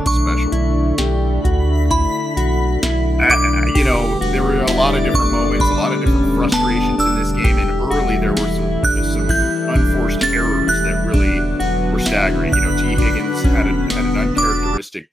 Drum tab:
CC |--------|x-------|--------|--------|
RD |--------|xxxxxxxx|xxxxxxxx|xxxxxxxx|
HH |xxxxxxxx|--------|--------|--------|
TB |--------|--x---x-|--x---x-|--x---x-|
SD |--o---o-|--o---o-|--o---o-|--o---o-|
BD |o--oo---|o--ooo--|o--ooo--|o--ooo--|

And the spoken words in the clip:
special uh, you know, there were a lot of different moments, a lot of different frustrations in this game, and early there were some some unforced errors that really were staggering. You know, Tee Higgins had a had an uncharacteristic